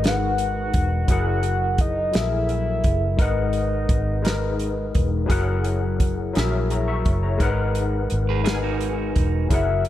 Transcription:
Already playing: G#1 G#3 D#4 A#4 B4 F#5
0.02 G#3 D#4 A#4 F#5, snare, closed hi-hat
0.06 B4 F#5
0.38 closed hi-hat
0.74 E1, kick, closed hi-hat
1.07 F#1 F#3 E4 G#4 A#4 F#5, kick, closed hi-hat
1.12 F#5
1.43 closed hi-hat
1.78 D#5, kick, closed hi-hat
2.11 F#3 E4 G#4, snare, closed hi-hat
2.15 A#1 A4 E5
2.22 A#4
2.49 closed hi-hat
2.84 F#1, kick, closed hi-hat
3.17 G#1 G#3 D#4 A#4 B4 D#5, kick, closed hi-hat
3.22 F#5
3.53 closed hi-hat
3.89 G#1, kick, closed hi-hat
4.22 G#3 D#4 A#4, closed hi-hat
4.26 B4 D#5, snare
4.59 closed hi-hat
4.95 E1, kick, closed hi-hat
5.26 F#3 E4 G#4 A#4, kick, closed hi-hat
5.31 F#1 F#5
5.64 closed hi-hat
6.00 kick, closed hi-hat
6.33 A#1 F#3 E4 G#4 A#4, snare, closed hi-hat
6.39 E5
6.70 C#5 A#5, closed hi-hat
6.88 E5 C#6
7.05 F#1, kick, closed hi-hat
7.23 C#5 A#5
7.38 G#1 G#3 D#4 A#4, kick, closed hi-hat
7.42 B4 F#5
7.75 closed hi-hat
8.10 G#1, closed hi-hat
8.29 G#4 B4
8.43 G#3 D#4 G#4 A#4 B4, closed hi-hat
8.47 F#5, snare
8.55 G#5
8.63 D#4 F#4
8.81 closed hi-hat
9.16 E1, kick, closed hi-hat
9.49 F#1 F#3 E4 G#4 A#4, kick, closed hi-hat
9.54 E5 F#5
9.85 closed hi-hat

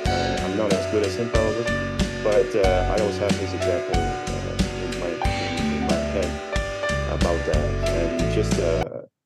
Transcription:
0.05 F#1 F#3 B3 D4 F#4 F#5, kick, crash
0.37 F#2 B3 D4 F#4, ride
0.69 F#3 B3 D4 F#4 E5, snare, ride
1.02 B3 D4 F#4, ride
1.34 F#1 D5, kick, ride
1.66 F#1 D5, ride
1.99 F#3 B3 D4 F#4, kick, snare, ride
2.31 B3 D4 F#4, ride
2.63 F#1 F#3 B3 D4 F#4 F#5, kick, ride
2.95 F#2 B3 D4 F#4, ride
3.28 F#3 B3 D4 F#4, snare, ride
3.60 D4 F#4 E5, ride
3.65 B3
3.93 F#1 F#5, kick, ride
4.27 F#1, ride
4.59 F#3 B3 D4 F#4, kick, snare, ride
4.91 B3 D4 F#4, ride
5.22 G1 G3 G5, kick, crash
5.26 B3 D4 G4
5.57 D2 B3 D4 G4, ride
5.82 F#5
5.89 G3 B3 D4 G4 E5, snare, ride
6.23 B3 D4 G4, ride
6.52 G1 D5, kick, ride
6.83 D5
6.89 C#2, ride
7.21 G3 B3 D4, kick, snare, ride
7.25 G4
7.53 F#1 D4 F#4, kick, ride
7.57 A3
7.83 F#3 E5, ride
7.87 A3 D4 F#4
8.18 A1 A3 D4 F#4, ride
8.50 F#3 A3 D4 F#4, snare, ride

